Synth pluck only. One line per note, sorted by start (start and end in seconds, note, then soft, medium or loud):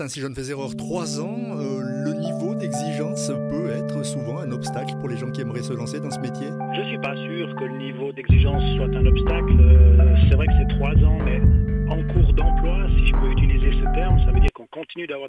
0.80 1.48 F#5 medium
2.25 2.48 E5 medium
2.74 3.42 F#5 medium
4.66 5.35 G5 medium
6.12 6.35 F#5 medium
6.60 7.53 G5 medium
7.57 8.25 A5 medium
8.54 9.22 F#5 medium
9.99 10.22 E5 medium
10.48 11.16 F#5 medium
12.41 13.09 G5 medium
13.86 14.09 F#5 medium
14.35 14.48 G5 medium